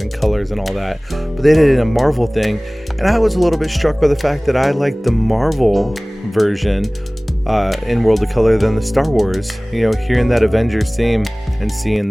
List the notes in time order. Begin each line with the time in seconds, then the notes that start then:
Already playing: B2 B3 D4 A4 A#4 B4 C#5
0.00 A1, closed hi-hat
0.11 closed hi-hat
0.22 E1, kick, closed hi-hat
0.66 finger snap, closed hi-hat
1.09 E1 E3 B3 F#4 G#4 D5, closed hi-hat
1.54 A1 A3 E4 G4 B4 C#5, kick, closed hi-hat
1.99 closed hi-hat
2.43 finger snap, closed hi-hat
2.87 A1, closed hi-hat
3.08 A1 A3 E4 G4 B4 C#5, kick
3.31 closed hi-hat
3.42 closed hi-hat
3.53 G5, closed hi-hat
3.64 closed hi-hat
3.75 A1 E5, kick, closed hi-hat
3.98 C#5
4.19 B4, finger snap, closed hi-hat
4.42 C#2 A4
4.62 G3 D4 F#4 A4 B4, closed hi-hat
5.07 G1, kick, closed hi-hat
5.52 closed hi-hat
5.73 G3 D4 F#4 A4 B4
5.96 finger snap, closed hi-hat
6.40 closed hi-hat
6.62 G1, kick
6.84 closed hi-hat
6.95 closed hi-hat
7.06 closed hi-hat
7.17 closed hi-hat
7.28 G1, kick, closed hi-hat
7.72 A5, finger snap, closed hi-hat
7.95 G5
8.16 G1 F#5, closed hi-hat
8.39 D5
8.59 A1 A2 A3 C#4 G4 B4, kick, closed hi-hat
9.05 closed hi-hat
9.19 closed hi-hat
9.34 closed hi-hat
9.49 finger snap, closed hi-hat
9.93 A1 F#5, closed hi-hat
10.14 C#2 A2 A3 C#4 G4 C#5, kick
10.37 E5, closed hi-hat
10.81 A1, kick, closed hi-hat
11.04 G5
11.25 A5, finger snap, closed hi-hat
11.47 A1, kick
11.69 A5, closed hi-hat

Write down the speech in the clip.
and colors and all that. But they did a Marvel thing, and I was a little bit struck by the fact that I liked the Marvel version uh, in World of Color than the Star Wars. You know, hearing that Avengers theme and seeing